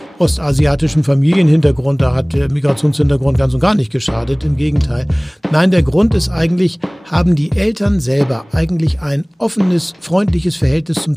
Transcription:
0.26 kick, shaker
0.50 A1
0.59 F#1, kick, closed hi-hat
0.86 snare
0.97 shaker
1.31 snare, clap, closed hi-hat
1.64 kick, closed hi-hat, shaker
2.00 E2, kick, closed hi-hat
2.34 kick, closed hi-hat, shaker
2.68 snare, clap, closed hi-hat
3.02 kick, shaker
3.26 D2
3.35 B1, kick, closed hi-hat
3.72 shaker
4.07 B1, snare, clap, closed hi-hat
4.41 D2, closed hi-hat, shaker
4.76 D2, kick, closed hi-hat
5.10 kick, closed hi-hat, shaker
5.43 snare, clap, closed hi-hat
5.78 kick, shaker
6.02 C#2
6.11 B1, kick, closed hi-hat
6.38 snare
6.48 shaker
6.82 snare, clap, closed hi-hat
7.16 kick, closed hi-hat, shaker
7.52 kick, closed hi-hat
7.86 kick, closed hi-hat
8.20 snare, clap, closed hi-hat
8.54 kick
8.87 kick, closed hi-hat
9.59 snare, clap, closed hi-hat
9.94 closed hi-hat
10.28 kick, closed hi-hat
10.62 kick, closed hi-hat
10.95 snare, clap, closed hi-hat

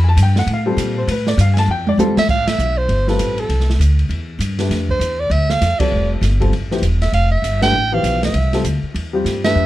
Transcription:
Already playing: F2
0.09 A5
0.17 G2, hi-hat pedal, ride
0.23 G5
0.36 F#5, snare
0.46 A2, ride
0.53 F5
0.66 G3 C4 F4 A4
0.77 A#2, hi-hat pedal, ride
0.98 C5
1.07 A2 B4, ride
1.27 D5, snare
1.38 G2 F5, hi-hat pedal, ride
1.54 G#5, snare, ride
1.58 A5
1.68 F2 G5
1.87 D5, high tom
1.97 E2 G3 C4 F4 A4, hi-hat pedal, high tom
2.16 E5, muted upright bass stroke, snare
2.29 A1 F5, kick, crash
2.48 E5, snare, ride
2.59 B1, hi-hat pedal
2.78 C5
2.89 G1, ride
3.08 G3 C4 F4 A4 B4, snare
3.19 A1, hi-hat pedal, ride
3.38 A4, ride
3.49 C2, ride
3.60 snare
3.70 snare
3.79 D2, hi-hat pedal, ride
3.99 ride
4.09 E2, ride
4.39 G2, hi-hat pedal, ride
4.59 A3 D4 G4 B4, snare, ride
4.69 F2, snare, ride
4.89 C5, kick
4.99 E2, hi-hat pedal, ride
5.20 D5
5.30 D2 E5, ride
5.50 F5, snare
5.61 F2, snare, hi-hat pedal, ride
5.79 G3 C4 F4 A4 D5, muted upright bass stroke, kick, ride
5.92 F1
6.21 G1, snare, hi-hat pedal, ride
6.40 G3 C4 F4 A4, kick, ride
6.53 A1, ride
6.71 F3 B3 E4 G4, snare
6.82 E1, hi-hat pedal, ride
7.02 E5, snare, ride
7.12 F1 F5, ride
7.31 E5
7.42 G1, hi-hat pedal, ride
7.62 A3 D4 G4 B4 G5, snare, ride
7.72 A1
7.92 E3 F3 B3 G4 F5
8.03 B1, hi-hat pedal, ride
8.23 E5, snare, ride
8.34 C2, ride
8.53 G3 C4 F4 A4, snare, ride
8.64 D2, hi-hat pedal, ride
8.83 muted upright bass stroke
8.94 E2, ride
9.13 G3 C4 F4 G4
9.24 G2, snare, hi-hat pedal, ride
9.44 A3 D4 G4 B4 E5, snare, ride
9.55 F2

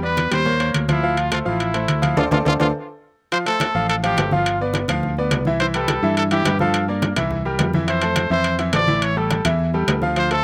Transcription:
Already playing: E2
0.02 B3 B4 D5, high conga
0.17 high conga, high timbale
0.31 D#2 G3 G4 C5 G5, high conga, low conga, high timbale
0.45 A#3 A#4 C#5, high conga, low conga
0.60 A#3 A#4 C#5, high conga, high timbale
0.74 D2, high conga, high timbale
0.88 F3 E4 F4 F5, high conga, high timbale
1.03 F3 F4 F5, high conga
1.17 F4, high conga, high timbale
1.31 A3 F4 A4 C5, high conga, high timbale
1.45 A1 F3 E4 F4 F5, high conga
1.60 high conga, high timbale
1.74 A3 A4 C5, high conga, high timbale
1.88 D2, high conga, high timbale
2.02 F3 F4 F5, high conga, high timbale
2.17 D2 F4 A4 C5 D5, high conga, high timbale
2.31 D2 F4 A4 C5 D5, high conga, high timbale
2.45 D2 F4 A4 C5 D5, high conga, high timbale
2.60 D2 F4 A4 C5 D5, high conga, high timbale
3.32 F3 F4 C5 F5, high conga, high timbale
3.46 A3 A4 C5, high conga, high timbale
3.60 high conga, high timbale, low timbale
3.75 A1 F3 F4 F5
3.89 A4, high conga, high timbale
4.03 F3 F4 G4 F5, high conga, high timbale
4.17 G1 A3 A4 C5, high conga, high timbale, low timbale
4.31 F3 F4 F5, high conga
4.46 high conga, high timbale
4.60 B3 B4 D5, high conga
4.74 high conga, high timbale, low timbale
4.88 D2 F3 F4 F5, low conga, high timbale
5.03 high conga, low conga
5.17 B3 B4 D5, high conga
5.31 C2, high conga, high timbale, low timbale
5.45 E3 E4 E5, high conga
5.60 E3 E4 C5 E5, high timbale
5.74 G3 G4 A4 B4, high conga, high timbale
5.88 high conga, high timbale, low timbale
6.03 G2 E3 E4 E5
6.16 A4, high conga, high timbale
6.31 E3 E4 G4 E5, high conga, high timbale
6.45 G2 G3 G4 B4, high conga, high timbale, low timbale
6.59 F3 F4 A4 F5, high conga
6.74 high conga, high timbale
6.88 A#3 A#4 D5, high conga
7.02 high conga, high timbale, low timbale
7.16 C2 E3 E4 E5, low conga, high timbale
7.31 high conga, low conga
7.45 G3 G4 A#4, high conga
7.59 F2, high conga, high timbale, low timbale
7.73 E3 E4 E5, high conga
7.88 E3 E4 C5 E5, high timbale
8.02 A3 A4 C5, high conga, high timbale
8.16 high conga, high timbale, low timbale
8.30 F2 E3 E4 C5 E5
8.44 high conga, high timbale
8.59 E3 E4 E5, high conga, high timbale
8.73 A1 A3 A4 C5 D5, high conga, high timbale, low timbale
8.87 E3 E4 E5, high conga
9.02 C#5, high conga, high timbale
9.16 G3 G4 A4, high conga
9.31 high conga, high timbale, low timbale
9.45 E2 E3 E4 E5, low conga, high timbale
9.59 high conga
9.73 G3 G4 A4, high conga
9.88 D2, high conga, high timbale, low timbale
10.02 F3 F4 F5, high conga
10.16 F3 F4 C5 F5, high timbale
10.31 A3 A4 C5, high conga, high timbale

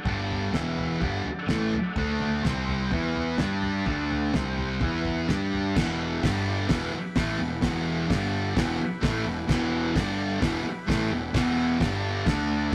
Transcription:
Already playing: D4 G4 D5
0.05 G1 G2 D3 G3, kick, floor tom
0.31 floor tom
0.51 E1 E2 B2 E3 E4 B4 E5, snare, floor tom
0.78 floor tom
0.99 G1 G2 D3 G3 D4 G4 D5, kick, floor tom
1.24 muted picked electric bass stroke, muted distorted electric guitar stroke, floor tom
1.47 A1 A2 E3 A3, snare, floor tom
1.70 muted picked electric bass stroke, muted distorted electric guitar stroke, floor tom
1.95 D2 D3 A3 D4 A4 D5, kick, floor tom
2.20 floor tom
2.43 C2 C3 G3 C4 G4 C5, snare, floor tom
2.68 floor tom
2.91 E2 E3 B3 E4 B4, kick, floor tom
3.15 floor tom
3.38 G2 G3 D4 G4 D5, snare, floor tom
3.62 floor tom
3.85 D2 D3 A3 D4 A4 D5, kick, floor tom
4.11 floor tom
4.33 C2 C3 G3 C4 G4 C5, snare, floor tom
4.58 floor tom
4.80 E2 E3 B3 E4 B4, kick, floor tom
5.05 kick, floor tom
5.26 G2 G3 D4 G4 D5, snare, floor tom
5.53 floor tom
5.75 E1 E2 B2 E3 E4, kick, snare, crash
5.79 G4 B4
6.23 G1 G2 D3 G3 D4 G4 D5, kick, snare, open hi-hat
6.66 E1 E2 B2 E4 G4 B4, kick, snare, open hi-hat
6.70 E3
6.93 muted distorted electric guitar stroke, muted picked electric bass stroke
7.16 A1 A2 E3 A3, kick, snare, open hi-hat
7.39 E1 E2 B2
7.62 E1 E2 B2 E3, kick, snare, open hi-hat
8.08 G1 G2 D3 G3 D4 G4 D5, kick, snare, open hi-hat
8.53 E1 E2 B2 E3 E4 G4 B4, kick, open hi-hat
8.57 snare
8.79 muted distorted electric guitar stroke, muted picked electric bass stroke
9.02 A1 A2 E3 A3, kick, snare, open hi-hat
9.25 E1 E2 B2
9.47 E1 E2 B2 E3, kick, snare, crash
9.95 G1 G2 D3 G3 D4 G4 D5, kick, snare, open hi-hat
10.41 E1 E2 B2 E3 E4 G4 B4, kick, snare, open hi-hat
10.64 muted distorted electric guitar stroke, muted picked electric bass stroke
10.87 A1 A2 E3 A3, kick, snare, open hi-hat
11.11 E1 E2 B2
11.34 E1 E2 B2 E3, kick, snare, open hi-hat
11.79 G1 G2 D3 G3 D4 G4 D5, kick, snare, open hi-hat
12.26 D2 D3 A3 D4 A4 D5, kick, snare, open hi-hat
12.71 E2 E4 G4

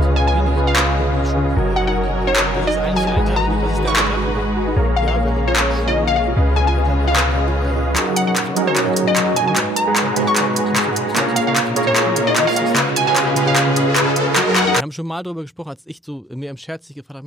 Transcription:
Already playing: C#2 C#3 G#3 B3 C#4 F4 G#4 B4 D#5 F5
0.00 B4
0.16 G#5
0.28 G#5
0.55 C#3 C#4 F4 B4
0.67 F5
0.76 clap
1.35 C#3 C#4 F4 B4
1.56 F#1 F#3 C#4 D#4 F#4 A#4 D#5 G#5
1.76 F#4 F#5
1.87 D#4 F#5
1.96 A#4
2.16 F#4
2.27 D#4 C#5
2.36 A#4, clap
2.56 F#4
2.67 D#4 D#5
2.76 A#4
2.96 F#4 G#5
3.07 D#4 G#5
3.16 G#1 G#3 D#4 F#4 G#4 B4 F#5 A#5
3.36 F#4 A#5
3.47 D#4
3.56 G#4
3.76 F#4
3.87 D#4 C#6
3.96 G#4, clap
4.16 F#4
4.27 D#4
4.36 G#4
4.56 F#4
4.68 D#4
4.76 A#1 A#3 C#4 G#4 A#4 C#5 F5 A#5
4.96 G#4 F5
5.08 F4 F5
5.16 A#4
5.36 G#4
5.48 F4 C#5
5.56 A#4, clap
5.77 G#4
5.88 F4 D#5
5.97 A#4
6.07 F5
6.16 G#4 F5
6.28 F4
6.36 C#2 C#3 B3 C#4 F4 G#4 B4 D#5 F5
6.56 G#4 G#5
6.67 F4 G#5
6.76 B4
6.96 G#4
7.07 F4 F5
7.16 B4, clap
7.36 G#4
7.47 F4
7.56 B4
7.76 G#4
7.87 F4
7.94 F#2 D#3 F#3 A#3 C#4 D#4 F#4 G#4 D#5 A#5, clap, closed hi-hat, riser
7.98 A#4
8.16 F#5, closed hi-hat
8.27 F#3 F#4 G#4 D#5 F#5 A#5
8.36 clap, closed hi-hat
8.55 F#3 C#4 D#4 F#4 G#4 A#4 D#5 A#5, closed hi-hat
8.67 C#5
8.76 clap, closed hi-hat
8.96 closed hi-hat
9.07 D#5
9.16 clap, closed hi-hat
9.36 G#5, closed hi-hat
9.48 G#5
9.54 G#2 F#3 G#3 B3 D#4 F#4 G#4 B4, clap, closed hi-hat
9.76 A#5, closed hi-hat
9.87 G#3 G#4 B4 F#5 A#5
9.96 clap, closed hi-hat
10.15 G#3 D#4 F#4 G#4 B4 F#5 A#5, closed hi-hat
10.27 C#6
10.36 clap, closed hi-hat
10.56 closed hi-hat
10.76 clap, closed hi-hat
10.96 closed hi-hat
11.14 A#2 G#3 A#3 C#4 F4 G#4 A#4 C#5 F5 A#5, clap, closed hi-hat
11.18 C#5
11.36 F5, closed hi-hat
11.47 A#3 G#4 C#5 F5 A#5
11.56 clap, closed hi-hat
11.75 A#3 F4 G#4 C#5 F5 A#5, closed hi-hat
11.87 C#5
11.96 clap, closed hi-hat
12.16 closed hi-hat
12.27 D#5
12.36 clap, closed hi-hat
12.47 F5
12.56 F5, closed hi-hat
12.74 C#3 C#4 F4 B4, clap, closed hi-hat
12.78 B4
12.96 G#5, closed hi-hat
13.07 C#4 G#4 B4 D#5 F5 G#5
13.16 clap, closed hi-hat
13.35 C#3 C#4 F4 G#4 B4 D#5 F5, closed hi-hat
13.47 F5
13.56 clap, closed hi-hat
13.76 closed hi-hat
13.96 clap, closed hi-hat
14.16 closed hi-hat
14.36 F#2 F#3 D#4 F#4 G#4 A#4 D#5 A#5, clap, closed hi-hat
14.56 F#4 F#5, clap, closed hi-hat
14.67 F#3 D#4 F#4 G#4 D#5 F#5 A#5
14.76 A#4, clap, closed hi-hat

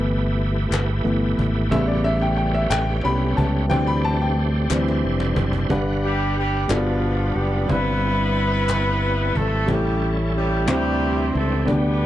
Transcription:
Already playing: G1 E3 A3 B3 E4 G4 B4 E5
0.07 cajon slap
0.40 cajon slap
0.71 G1, cajon slap, clap
1.04 G1 E3 A3 B3, cajon slap
1.38 G#1, cajon bass
1.69 A1 C#3 G3 A3 B3 C#4 G4 B4 E5, cajon bass
1.88 D5
2.04 E5
2.22 G5
2.37 G5, cajon slap
2.54 E5
2.70 A1 G5, cajon slap, clap
3.03 C2 G3 B3 C#4 B5
3.37 C#2 A5, cajon bass
3.68 D2 E3 G3 A3 C4 D4 G4 C5 G5, cajon bass
3.87 B5
4.05 A5
4.22 G5
4.37 cajon slap
4.70 D2 E3 G3 C4 D4 E4 C5, cajon slap, clap
4.88 cajon slap
5.04 F1, cajon slap
5.20 cajon slap
5.36 F#1, cajon bass
5.53 cajon bass
5.69 G1 G2 G3 D4 B4 F#5, cajon bass
6.03 G3 G4, cajon slap
6.35 G3 G4, cajon slap
6.67 G1 B2 G3 D4 F4 B4, cajon slap, clap
6.71 F3 B3 D4 F4 A4
6.78 B4
7.03 cajon slap
7.36 F#1 G3 G4, cajon slap
7.66 G1 G2 G3 C4 E4 B4, cajon bass
7.70 G3 B3 C4 D4 E4 B4
7.78 E4
8.02 cajon slap
8.69 cajon slap, clap
9.36 G#1 A3 A4, cajon bass
9.65 A1 A2 G3 C4 C#4 E4 G4, cajon bass
9.70 G3 C#4 E4 G4 A4
9.74 C#4
10.02 cajon slap
10.34 G3 G4, cajon slap
10.66 D2 C3 E3 G3 C4 D4 E4 F#4 C5, cajon slap, clap
10.70 G3 G4
11.34 C#2 A3 A4, cajon slap
11.66 D2 D3 G3 B3 D4 G4 D5, cajon bass
11.70 B3 D4 B4
12.01 cajon slap

